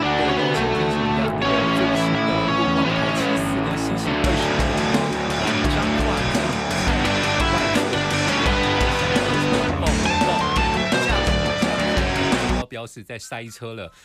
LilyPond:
<<
  \new Staff \with { instrumentName = "Lead electric guitar" } { \time 4/4 \key d \major \tempo 4 = 171 <d' d''>8. <cis' cis''>16 <b b'>8 <a a'>2 r8 | <cis' cis''>4. <e' e''>8 <e' e''>4 <cis' cis''>4 | <cis' cis''>4. r2 r8 | r1 |
r1 | <d' d''>4 <e' e''>4 <d' d''>8 <d' d''>4 <cis' cis''>8 | <b b'>2.~ <b b'>8 r8 | r8 a''4 c'''8 a''8 e''8 c''8 d''8 |
d''2 r2 | }
  \new Staff \with { instrumentName = "Overdriven electric guitar" } { \clef bass \time 4/4 \key d \major <d a d' fis'>1 | <a, e a cis' e'>1 | <a, e a cis' e'>2.~ <a, e a cis' e'>8 <d fis a d'>8~ | <d fis a d'>2.~ <d fis a d'>8 <d fis a d'>8~ |
<d fis a d'>2.~ <d fis a d'>8 <g, d g b d'>8~ | <g, d g b d'>2.~ <g, d g b d'>8 <g, d g b d'>8~ | <g, d g b d'>2.~ <g, d g b d'>8 r8 | <d fis a>8 <d fis>8 <d fis>8 <d fis>8 <d fis a>8 <d fis>8 <d fis>8 <d fis a>8 |
<d fis>8 <d fis>8 <d fis>8 <d fis a>8 <fis cis' fis'>8 <fis cis' fis'>8 <b, fis b>8 <b, fis>8 | }
  \new Staff \with { instrumentName = "Picked electric bass" } { \clef bass \time 4/4 \key d \major d,8 d,8 d8 b,,8 d,8 d,8 d,8 gis,,8 | a,,8 a,,8 a,,8 a,,8 a,8 a,,8 a,,8 e,8 | a,,8 a,,8 a,8 g,,8 a,,8 a,,8 a,,8 d,8 | d,8 d,8 d,8 d,8 d8 d,8 d,8 a,8 |
d,8 d,8 d8 b,,8 d,8 d,8 fis,,8 g,,8 | g,,8 g,,8 g,,8 g,,8 g,8 g,,8 g,,8 d,8 | g,,8 g,,8 g,8 e,,8 g,,8 g,,8 g,,8 cis,8 | d,8 d,8 d,8 d,8 d,4 b,8 b,,8 |
d,4 d,8 d,8 fis,,8 fis,,8 b,,8 b,,8 | }
  \new DrumStaff \with { instrumentName = "Drums" } \drummode { \time 4/4 r4 r4 r4 r4 | r4 r4 r4 r4 | r4 r4 r4 r4 | <cymc bd>8 cymc8 <cymc bd>8 cymc8 <cymc sn>8 cymc8 cymc8 cymc8 |
<cymc bd>8 cymc8 <cymc bd>8 cymc8 <cymc sn>8 cymc8 cymc8 <cymc bd>8 | cymc8 cymc8 <cymc bd>8 cymc8 <cymc sn>8 cymc8 cymc8 cymc8 | <cymc bd>8 cymc8 <cymc bd>8 cymc8 <cymc sn>8 cymc8 sn8 tomfh8 | <cymc bd>8 cymc8 <cymc sn>8 cymc8 <cymc bd>8 cymc8 <cymc sn>8 <cymc bd>8 |
<cymc bd>8 cymc8 <cymc sn>8 cymc8 <cymc bd>8 cymc8 <cymc sn>8 <cymc bd>8 | }
>>